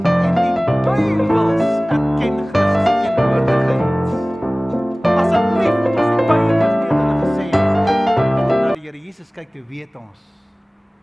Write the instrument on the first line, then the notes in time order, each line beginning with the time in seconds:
grand piano
0.05 F1 F2 D5
0.24 E5
0.36 A3 C4 F4 F5
0.56 E5
0.67 C2 C3 D5
0.87 C5
0.98 G#1 G#2
1.19 C5
1.29 A1 A2 A4
1.49 C#5
1.60 A3 C#4 G4 E5
1.91 D2 D3
2.22 A3 C4 F#4
2.54 G1 G2 D5
2.75 E5
2.85 A#3 D4 G4 F5
3.05 E5
3.17 C2 C3 A#3 E4 A4 D5
3.37 A#4
3.48 C2 C3 A#3 E4 G4 D5
3.70 C5
3.79 F1 F2 A4
4.12 A3 C4 F4
4.42 C2 C3
4.72 A3 C4 F4
5.04 F2 A3 F4 D5
5.24 G4 E5
5.34 G2 A#3 A4 F5
5.56 G4 E5
5.65 A2 C4 F4 D5
5.86 E4 C5
5.96 A#2 D4 F4 D5
6.19 E4 C5
6.28 A1 A2 C#4 A4
6.49 E4 C#5
6.60 G3 A3 C#4 G4 E5
6.90 D2 D3
7.22 F#3 C4 D4
7.53 G1 G2 G4 E5
7.75 A4 F5
7.87 G3 A#3 D4 A#4 G5
8.07 A4 F5
8.16 C2 C3 G4 E5
8.37 F4 D5
8.49 G3 A#3 C4 G4 E5
8.69 F4 D5